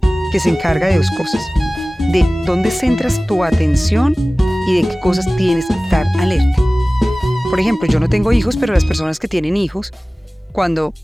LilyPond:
<<
  \new Staff \with { instrumentName = "Violin" } { \time 5/4 \key ees \phrygian \tempo 4 = 138 bes''4 ges''4 aes''4 bes''8 aes''4 ges''8 | e''8 ges''4 e''4 dis''2 r8 | bes''4 ges''4 aes''4 bes''8 aes''4 ges''8 | b''1 r4 |
ees'''8 r1 r8 | }
  \new Staff \with { instrumentName = "Tine electric piano" } { \time 5/4 \key ees \phrygian ges'4 aes'8 ges'8 ges'8 ees'4 ees'8 ees'8 des'8 | e'4 ges'8 e'8 e'8 dis'4 dis'8 dis'8 des'8 | ges'4 aes'8 ges'8 ges'8 fes'4 fes'8 fes'8 des'8 | fis'4 aes'8 fis'8 fis'8 dis'4 dis'8 dis'8 cis'8 |
ees'8 r1 r8 | }
  \new Staff \with { instrumentName = "Upright bass" } { \clef bass \time 5/4 \key ees \phrygian ees,4. ees8 ges,8 r8 ees,8 ees16 ees,8. ees,8 | e,4. e8 gis,8 r8 e,8 e16 e,8. b,,8 | ges,4. ges8 bes,8 r8 ges,8 ges16 ges,8. des,8 | b,,4. b,8 dis,8 r8 b,,8 b,16 b,,16 fis,8 dis,8 |
ees,8 r1 r8 | }
  \new DrumStaff \with { instrumentName = "Drums" } \drummode { \time 5/4 <hh bd>8 hh8 <hh sn>8 hh8 hh8 hh8 <hh sn>8 <hh bd>8 hh8 hh8 | <hh bd>8 hh8 <hh sn>8 hh8 hh8 hh8 <hh sn>8 <hh bd>8 hh8 hh8 | <hh bd>8 <hh sn>8 <hh sn>8 hh8 <hh sn>8 hh8 <hh sn>8 <hh bd sn>8 hh8 hh8 | <hh bd>8 hh8 <hh sn>8 hh8 hh8 hh8 <hh sn>8 hh8 <hh bd>8 hh8 |
<cymc bd>4 r4 r4 r4 r4 | }
>>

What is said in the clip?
que se encarga de dos cosas, de dónde centras tu atención y de qué cosas tienes que estar alerta. Por ejemplo, yo no tengo hijos, pero las personas que tienen hijos, cuando